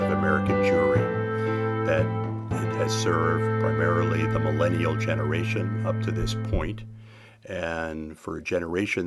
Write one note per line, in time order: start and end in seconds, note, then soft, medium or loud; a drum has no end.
0.00 0.92 G2 medium
0.00 0.96 G2 medium
0.00 0.44 B3 soft
0.00 0.46 D4 medium
0.00 0.44 D4 soft
0.00 0.44 G4 medium
0.24 0.50 C5 medium
0.47 0.93 B3 soft
0.47 0.99 D4 medium
0.47 0.93 D4 soft
0.47 0.93 G4 soft
0.47 0.99 B4 medium
0.47 frame drum soft
0.72 frame drum soft
0.95 2.25 A2 soft
0.95 2.25 C4 medium
0.95 2.25 A4 medium
0.95 frame drum medium
1.46 1.94 C4 soft
1.46 1.94 E4 soft
1.97 2.47 C4 soft
1.97 2.47 E4 soft
1.97 frame drum medium
2.24 frame drum soft
2.51 7.16 A2 soft
2.51 6.46 A2 medium
2.51 6.47 C4 medium
2.51 6.47 A4 medium
2.51 frame drum medium
2.57 7.20 A3 soft
2.65 7.23 C4 soft
2.71 7.27 E4 soft
2.78 7.30 C5 soft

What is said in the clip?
of American Jewry. That it has served primarily the millennial generation up to this point and for a generation